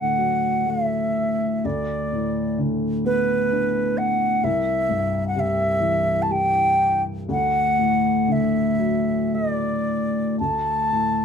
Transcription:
0.00 1.60 D2 soft
0.00 1.12 A2 soft
0.00 1.61 D3 soft
0.00 0.71 F#5 medium
0.18 1.60 F#3 soft
0.66 1.61 A3 soft
0.66 1.67 E5 medium
1.65 4.37 D2 medium
1.65 2.59 D5 medium
2.13 3.91 A2 soft
2.58 4.37 D3 soft
3.05 4.37 B3 soft
3.05 3.99 B4 medium
3.52 4.39 D4 soft
3.98 4.46 F#5 medium
4.44 7.26 C2 medium
4.44 5.27 E5 medium
4.89 6.76 G2 soft
5.28 5.41 F#5 medium
5.35 7.25 C3 soft
5.40 6.24 E5 medium
5.81 7.25 E3 soft
6.22 6.33 A5 medium
6.30 7.26 G3 soft
6.30 7.02 G5 medium
7.28 10.35 D2 medium
7.28 8.34 F#5 medium
7.79 9.83 A2 soft
8.28 10.35 D3 soft
8.32 9.36 E5 medium
8.78 10.35 F#3 soft
9.34 10.37 A3 soft
9.34 9.52 D#5 medium
9.52 10.39 D5 medium
10.39 11.24 D2 soft
10.39 11.24 A5 medium
10.92 11.24 A2 soft

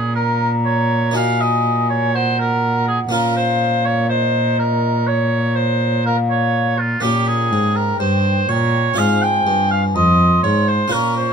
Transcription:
0.00 3.08 A#2 medium
0.00 3.08 A#2 soft
0.00 1.09 A#3 soft
0.00 1.10 C#4 soft
0.00 1.11 F4 soft
0.00 0.14 G#4 medium
0.15 0.51 A#4 medium
0.15 1.16 A#5 medium
0.65 1.14 C#5 medium
1.11 3.06 A#3 soft
1.11 3.07 D#4 soft
1.11 3.08 F#4 soft
1.11 2.14 G#5 medium
1.16 1.42 F5 medium
1.41 1.89 D#5 medium
1.90 2.17 C#5 medium
2.14 2.38 C5 medium
2.14 3.13 F#5 medium
2.39 2.87 A#4 medium
2.88 2.99 G#4 medium
3.09 7.00 A#2 medium
3.09 6.98 A#3 soft
3.09 6.99 C#4 soft
3.09 6.99 F4 soft
3.09 3.36 A#4 medium
3.09 4.11 F5 medium
3.13 7.00 A#2 soft
3.37 3.86 C5 medium
3.85 4.08 C#5 medium
4.09 4.57 C5 medium
4.09 5.09 D#5 medium
4.59 5.09 A#4 medium
5.07 5.57 C#5 medium
5.07 6.04 C#5 medium
5.55 6.05 C5 medium
6.05 6.17 A#4 medium
6.05 6.74 F5 medium
6.30 6.80 C#5 medium
6.79 7.03 F4 medium
7.00 7.53 A#2 medium
7.00 8.93 A#3 soft
7.00 8.93 C#4 soft
7.00 7.29 G4 medium
7.00 8.94 G4 soft
7.00 8.94 G5 medium
7.05 7.49 A#2 soft
7.27 7.77 G#4 medium
7.52 8.00 G#2 medium
7.52 7.97 G#2 soft
7.75 7.99 A#4 medium
7.99 8.45 G2 soft
7.99 8.48 G2 medium
7.99 8.50 C5 medium
8.49 8.94 A#2 soft
8.49 8.97 A#2 medium
8.49 9.00 C#5 medium
8.94 9.46 G#2 soft
8.94 10.86 C4 soft
8.94 10.87 F4 soft
8.94 10.88 C5 soft
8.94 9.97 G#5 medium
8.98 9.43 G#2 soft
8.98 9.24 F5 medium
9.22 9.70 G5 medium
9.47 9.92 G2 soft
9.47 9.95 G2 medium
9.71 9.82 F5 medium
9.95 10.43 F2 medium
9.95 10.40 F2 soft
9.95 10.43 D#5 medium
9.95 10.92 C6 medium
10.43 10.91 G#2 medium
10.43 10.89 G#2 soft
10.43 10.70 C#5 medium
10.68 10.94 C5 medium
10.88 11.32 A#2 soft
10.88 11.32 C#4 soft
10.88 11.32 F4 soft
10.88 11.32 A#4 soft
10.92 11.32 A#2 soft
10.92 11.16 A#4 medium
10.92 11.32 C#6 medium
11.17 11.32 C5 medium

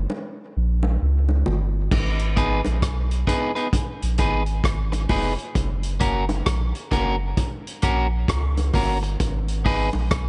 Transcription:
0.10 high bongo medium
0.57 0.98 A#1 loud
0.83 high bongo medium
1.02 1.44 C#2 medium
1.29 high bongo medium
1.46 1.89 G1 medium
1.46 low bongo medium
1.91 2.62 G#1 loud
1.91 kick medium
1.91 crash medium
1.91 high bongo medium
2.19 closed hi-hat medium
2.36 2.59 B3 medium
2.36 2.60 D#4 medium
2.36 2.60 G#4 medium
2.36 2.60 B4 medium
2.36 kick medium
2.36 closed hi-hat medium
2.65 2.82 A#1 medium
2.65 closed hi-hat soft
2.65 high bongo medium
2.82 3.25 B1 medium
2.82 kick loud
2.82 cross-stick loud
2.82 closed hi-hat medium
3.11 closed hi-hat soft
3.27 3.50 B3 medium
3.27 3.51 D#4 medium
3.27 3.51 G#4 medium
3.27 3.51 B4 medium
3.27 kick medium
3.27 closed hi-hat medium
3.27 high bongo medium
3.55 3.68 B3 medium
3.55 3.67 D#4 medium
3.55 3.67 G#4 medium
3.55 3.67 B4 medium
3.55 closed hi-hat soft
3.73 kick loud
3.73 closed hi-hat medium
3.73 high bongo medium
4.02 4.18 A#1 medium
4.02 closed hi-hat medium
4.18 4.61 G#1 medium
4.18 4.41 B3 medium
4.18 4.42 D#4 medium
4.18 4.42 G#4 medium
4.18 4.42 B4 medium
4.18 kick medium
4.18 closed hi-hat medium
4.46 closed hi-hat soft
4.64 5.07 G#1 medium
4.64 kick loud
4.64 cross-stick loud
4.64 closed hi-hat medium
4.92 muted clean electric guitar stroke soft
4.92 closed hi-hat soft
4.92 high bongo medium
5.09 5.37 F1 medium
5.09 5.32 B3 medium
5.09 5.33 D#4 medium
5.09 5.33 G#4 medium
5.09 5.33 B4 medium
5.09 kick medium
5.09 open hi-hat medium
5.09 low bongo medium
5.38 closed hi-hat soft
5.55 6.43 F#1 loud
5.55 kick loud
5.55 closed hi-hat medium
5.55 high bongo medium
5.83 closed hi-hat medium
6.00 6.23 A#3 medium
6.00 6.24 C#4 medium
6.00 6.24 F#4 medium
6.00 6.24 A#4 medium
6.00 kick medium
6.00 closed hi-hat medium
6.29 closed hi-hat soft
6.29 high bongo medium
6.46 6.73 A#1 loud
6.46 kick loud
6.46 cross-stick loud
6.46 closed hi-hat medium
6.75 closed hi-hat soft
6.91 7.34 F#1 loud
6.91 7.14 A#3 medium
6.91 7.15 C#4 medium
6.91 7.15 F#4 medium
6.91 7.15 A#4 medium
6.91 kick medium
6.91 closed hi-hat medium
6.91 high bongo medium
7.37 kick loud
7.37 closed hi-hat medium
7.37 high bongo medium
7.67 closed hi-hat medium
7.82 8.26 A#1 medium
7.82 8.06 A#3 medium
7.82 8.06 C#4 medium
7.82 8.06 F#4 medium
7.82 8.06 A#4 medium
7.82 kick medium
7.82 closed hi-hat medium
8.28 8.71 C#2 medium
8.28 kick loud
8.28 cross-stick loud
8.28 closed hi-hat medium
8.57 closed hi-hat soft
8.57 high bongo medium
8.74 9.17 G1 medium
8.74 8.97 A#3 medium
8.74 8.97 C#4 medium
8.74 8.97 F#4 medium
8.74 8.98 A#4 medium
8.74 kick medium
8.74 open hi-hat medium
8.74 low bongo medium
9.03 muted clean electric guitar stroke soft
9.03 closed hi-hat soft
9.20 9.90 G#1 loud
9.20 kick loud
9.20 closed hi-hat medium
9.20 high bongo medium
9.48 closed hi-hat soft
9.65 9.88 B3 medium
9.65 9.88 D#4 medium
9.65 9.88 G#4 medium
9.65 9.89 B4 loud
9.65 kick medium
9.65 open hi-hat soft
9.93 10.10 A#1 medium
9.93 high bongo medium
10.11 10.29 B1 loud
10.11 kick loud
10.11 cross-stick loud
10.11 closed hi-hat medium

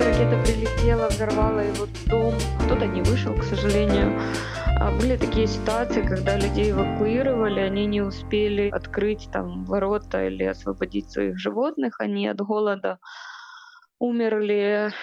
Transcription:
0.00 0.11 D2 medium
0.00 0.42 A3 medium
0.00 0.42 B3 medium
0.00 0.42 D4 medium
0.00 0.43 F4 medium
0.00 0.13 D#5 loud
0.12 0.44 B1 medium
0.12 0.33 D5 medium
0.12 brush sweep medium
0.12 kick soft
0.12 snare soft
0.33 0.45 C5 medium
0.45 0.76 A1 medium
0.45 0.65 A4 medium
0.45 kick soft
0.45 snare medium
0.45 hi-hat pedal medium
0.65 0.77 C5 medium
0.65 snare soft
0.77 0.96 E1 medium
0.77 0.97 A#4 medium
0.77 brush sweep soft
0.77 kick soft
0.77 snare soft
0.98 1.05 D5 medium
0.98 muted upright bass stroke soft
1.10 1.41 G#1 medium
1.10 kick soft
1.10 snare medium
1.10 hi-hat pedal medium
1.29 1.72 G3 medium
1.29 1.72 A3 medium
1.29 1.72 C4 medium
1.29 1.72 E4 medium
1.29 snare soft
1.42 2.03 A1 medium
1.42 brush sweep medium
1.42 kick soft
1.74 snare medium
1.74 hi-hat pedal medium
1.95 snare soft
2.07 2.55 C2 medium
2.07 2.19 F5 medium
2.07 brush sweep soft
2.07 kick soft
2.21 2.30 D5 medium
2.32 2.41 A#4 medium
2.39 snare medium
2.39 hi-hat pedal medium
2.43 2.61 G4 medium
2.59 2.71 D2 medium
2.59 3.02 A3 medium
2.59 3.02 A#3 medium
2.59 2.93 D4 medium
2.59 3.02 F4 medium
2.59 2.73 A4 medium
2.59 snare soft
2.72 3.02 G1 medium
2.72 2.93 A#4 medium
2.72 brush sweep soft
2.72 kick soft
2.95 3.05 D4 medium
3.04 3.34 G2 medium
3.04 3.25 F4 medium
3.04 snare medium
3.04 hi-hat pedal medium
3.26 3.37 A4 medium
3.37 3.98 C2 medium
3.37 3.57 A#4 medium
3.37 brush sweep soft
3.37 kick soft
3.57 3.69 C5 medium
3.69 3.90 D5 medium
3.69 snare medium
3.69 hi-hat pedal medium
3.89 4.31 G3 medium
3.89 4.31 A3 medium
3.89 4.31 C4 medium
3.89 4.32 E4 medium
3.89 4.01 B4 medium
3.89 snare soft
4.01 4.63 A1 medium
4.01 4.51 C5 medium
4.01 brush sweep medium
4.01 kick soft
4.34 snare medium
4.34 hi-hat pedal medium
4.54 4.67 E5 medium
4.54 snare soft
4.67 5.17 C2 medium
4.67 4.87 F5 medium
4.67 brush sweep soft
4.67 kick soft
4.88 4.95 A#4 medium
5.00 snare medium
5.00 hi-hat pedal medium
5.21 5.33 A1 medium
5.21 5.66 A3 medium
5.21 5.66 A#3 medium
5.21 5.66 D4 medium
5.21 5.66 F4 medium
5.21 snare soft
5.34 6.00 G1 medium
5.34 brush sweep medium
5.34 kick soft
5.69 6.23 D5 medium
5.69 snare medium
5.69 hi-hat pedal medium
5.90 6.02 G3 medium
5.90 6.02 A#3 medium
5.90 6.02 D4 medium
5.90 6.02 F4 medium
6.04 6.74 C2 medium
6.04 brush sweep soft
6.04 kick soft
6.16 snare soft
6.26 6.34 F5 medium
6.26 snare soft
6.40 6.61 G3 soft
6.40 6.61 A#3 soft
6.40 6.61 D4 soft
6.40 6.61 G4 medium
6.40 snare medium
6.40 hi-hat pedal medium
6.63 snare soft
6.72 11.30 F2 medium
6.72 11.32 D#3 medium
6.78 11.29 F1 medium
6.78 11.34 A3 medium
6.78 11.30 F5 medium
6.84 11.36 G4 medium
7.16 11.29 C5 soft
7.24 11.33 D#5 soft
7.32 11.37 G5 soft
7.41 11.42 C6 soft
7.51 11.47 D#6 soft
7.62 11.52 G6 soft
7.74 11.58 C7 soft

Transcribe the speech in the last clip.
ракета прилетела, взорвала его дом. Кто-то не вышел, к сожалению. А были такие ситуации, когда людей эвакуировали, они не успели открыть там ворота или освободить своих животных, они от голода умерли